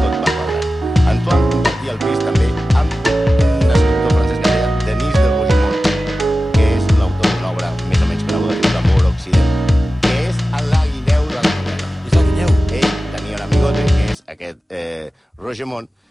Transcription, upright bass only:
0, 0, Header, 1, 3, 480
1, 0, Start_track
1, 0, Key_signature, 5, "minor"
1, 0, Tempo, 697674
1, 661, Time_signature, 4, 2, 24, 8
1, 9734, End_track
2, 0, Start_track
2, 0, Title_t, "Upright bass"
2, 0, Program_c, 0, 32
2, 181, Note_on_c, 0, 39, 93
2, 637, Note_off_c, 0, 39, 0
2, 660, Note_on_c, 0, 34, 96
2, 1117, Note_off_c, 0, 34, 0
2, 1143, Note_on_c, 0, 32, 76
2, 1598, Note_off_c, 0, 32, 0
2, 1616, Note_on_c, 0, 33, 96
2, 2075, Note_off_c, 0, 33, 0
2, 2102, Note_on_c, 0, 33, 82
2, 2558, Note_off_c, 0, 33, 0
2, 2581, Note_on_c, 0, 32, 99
2, 3037, Note_off_c, 0, 32, 0
2, 3067, Note_on_c, 0, 34, 94
2, 3520, Note_off_c, 0, 34, 0
2, 3540, Note_on_c, 0, 37, 87
2, 3905, Note_off_c, 0, 37, 0
2, 4018, Note_on_c, 0, 31, 78
2, 4476, Note_off_c, 0, 31, 0
2, 4504, Note_on_c, 0, 30, 88
2, 4959, Note_off_c, 0, 30, 0
2, 4979, Note_on_c, 0, 34, 91
2, 5458, Note_on_c, 0, 32, 82
2, 5468, Note_off_c, 0, 34, 0
2, 5824, Note_off_c, 0, 32, 0
2, 5944, Note_on_c, 0, 34, 89
2, 6307, Note_off_c, 0, 34, 0
2, 6421, Note_on_c, 0, 35, 101
2, 6877, Note_off_c, 0, 35, 0
2, 6902, Note_on_c, 0, 34, 94
2, 7357, Note_off_c, 0, 34, 0
2, 7382, Note_on_c, 0, 32, 91
2, 7746, Note_off_c, 0, 32, 0
2, 7862, Note_on_c, 0, 30, 90
2, 8318, Note_off_c, 0, 30, 0
2, 8342, Note_on_c, 0, 29, 103
2, 8798, Note_off_c, 0, 29, 0
2, 8820, Note_on_c, 0, 32, 86
2, 9277, Note_off_c, 0, 32, 0
2, 9300, Note_on_c, 0, 34, 95
2, 9734, Note_off_c, 0, 34, 0
2, 9734, End_track
3, 0, Start_track
3, 0, Title_t, "Muted upright bass strokes"
3, 88, Note_on_c, 9, 29, 41
3, 157, Note_off_c, 9, 29, 0
3, 3928, Note_on_c, 9, 29, 37
3, 3996, Note_off_c, 9, 29, 0
3, 5848, Note_on_c, 9, 29, 42
3, 5917, Note_off_c, 9, 29, 0
3, 6328, Note_on_c, 9, 29, 51
3, 6397, Note_off_c, 9, 29, 0
3, 7768, Note_on_c, 9, 29, 40
3, 7837, Note_off_c, 9, 29, 0
3, 9734, End_track
0, 0, End_of_file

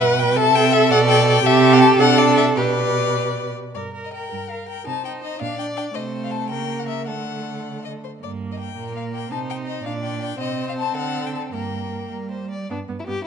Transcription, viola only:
0, 0, Header, 1, 2, 480
1, 0, Start_track
1, 0, Key_signature, 1, "major"
1, 0, Tempo, 363857
1, 484, Time_signature, 6, 3, 24, 8
1, 2886, Tempo, 388098
1, 4822, Key_signature, -2, "minor"
1, 5286, Tempo, 364742
1, 8166, Tempo, 379267
1, 11046, Tempo, 364520
1, 13926, Tempo, 382653
1, 17043, End_track
2, 0, Start_track
2, 0, Title_t, "Viola"
2, 0, Program_c, 0, 41
2, 0, Note_on_c, 0, 71, 105
2, 484, Note_on_c, 0, 69, 117
2, 503, Note_off_c, 0, 71, 0
2, 1899, Note_off_c, 0, 69, 0
2, 1907, Note_on_c, 0, 67, 127
2, 2638, Note_on_c, 0, 69, 110
2, 2658, Note_off_c, 0, 67, 0
2, 3368, Note_on_c, 0, 71, 86
2, 3386, Note_off_c, 0, 69, 0
2, 4462, Note_off_c, 0, 71, 0
2, 4832, Note_on_c, 0, 70, 38
2, 5049, Note_off_c, 0, 70, 0
2, 5056, Note_on_c, 0, 70, 34
2, 5282, Note_off_c, 0, 70, 0
2, 5293, Note_on_c, 0, 70, 39
2, 5522, Note_off_c, 0, 70, 0
2, 5530, Note_on_c, 0, 70, 38
2, 5762, Note_off_c, 0, 70, 0
2, 5770, Note_on_c, 0, 70, 34
2, 6009, Note_off_c, 0, 70, 0
2, 6016, Note_on_c, 0, 70, 40
2, 6247, Note_off_c, 0, 70, 0
2, 6255, Note_on_c, 0, 63, 46
2, 6490, Note_off_c, 0, 63, 0
2, 6499, Note_on_c, 0, 63, 46
2, 6724, Note_off_c, 0, 63, 0
2, 6732, Note_on_c, 0, 63, 42
2, 6957, Note_off_c, 0, 63, 0
2, 6965, Note_on_c, 0, 62, 45
2, 7191, Note_off_c, 0, 62, 0
2, 7199, Note_on_c, 0, 62, 39
2, 7429, Note_off_c, 0, 62, 0
2, 7437, Note_on_c, 0, 62, 45
2, 7669, Note_off_c, 0, 62, 0
2, 7677, Note_on_c, 0, 57, 52
2, 8405, Note_on_c, 0, 58, 54
2, 8424, Note_off_c, 0, 57, 0
2, 9127, Note_on_c, 0, 57, 43
2, 9146, Note_off_c, 0, 58, 0
2, 10332, Note_off_c, 0, 57, 0
2, 10570, Note_on_c, 0, 58, 38
2, 11235, Note_off_c, 0, 58, 0
2, 11286, Note_on_c, 0, 58, 38
2, 12001, Note_on_c, 0, 63, 44
2, 12020, Note_off_c, 0, 58, 0
2, 12708, Note_on_c, 0, 62, 54
2, 12728, Note_off_c, 0, 63, 0
2, 13417, Note_off_c, 0, 62, 0
2, 13425, Note_on_c, 0, 60, 56
2, 14873, Note_on_c, 0, 58, 43
2, 14892, Note_off_c, 0, 60, 0
2, 16098, Note_off_c, 0, 58, 0
2, 16339, Note_on_c, 0, 59, 45
2, 16433, Note_off_c, 0, 59, 0
2, 16568, Note_on_c, 0, 59, 43
2, 16664, Note_off_c, 0, 59, 0
2, 16802, Note_on_c, 0, 59, 42
2, 16897, Note_off_c, 0, 59, 0
2, 17043, End_track
0, 0, End_of_file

